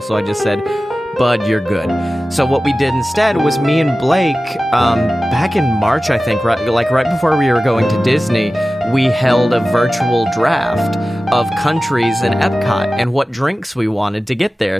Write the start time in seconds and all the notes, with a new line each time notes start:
Already playing: C3 G3 C4 G4 C5
0.13 A#4
0.28 G#4
0.40 G4
0.66 G#4
0.90 A#4
1.16 C5
1.40 D5
1.65 C5
1.83 F2 G#3 C4
1.87 F4 F5
2.39 G5
2.65 G#5
2.89 A#5
3.14 G#5
3.32 C3 A#3 C4
3.37 E4 G5
3.64 E5
3.88 F5
4.11 G5
4.34 F5
4.59 G5
4.77 F2 G#3 C4
4.82 F4 F5
4.95 D#5
5.09 F5
5.22 G5
5.32 G#5
5.58 G5
5.82 F5
6.06 D#5
6.20 D5
6.31 C5
6.57 D5
6.82 D#5
7.05 F5
7.31 G5
7.55 F5
7.74 G#2 F3 C4
7.80 D#4 C5
8.30 D5
8.55 D#5
8.81 F5
9.05 D#5
9.24 A#2 F3 A#3
9.29 D4 D5
9.52 F5
9.65 D#5
9.76 D5
9.89 F5
10.00 G5
10.26 F5
10.40 D#5
10.52 F5
10.65 D#5
10.72 G#2 F3 A#3
10.77 D4 F5
11.27 G5
11.51 G#5
11.76 A#5
12.02 G5
12.21 G2 G3 A#3
12.27 D#4 F5
12.53 D#5
12.65 D5
12.79 D#5
12.92 G5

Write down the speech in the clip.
So I just said, Bud, you're good. So what we did instead was me and Blake, um, back in March, I think, right, like right before we were going to Disney, we held a virtual draft of countries in Epcot and what drinks we wanted to get there.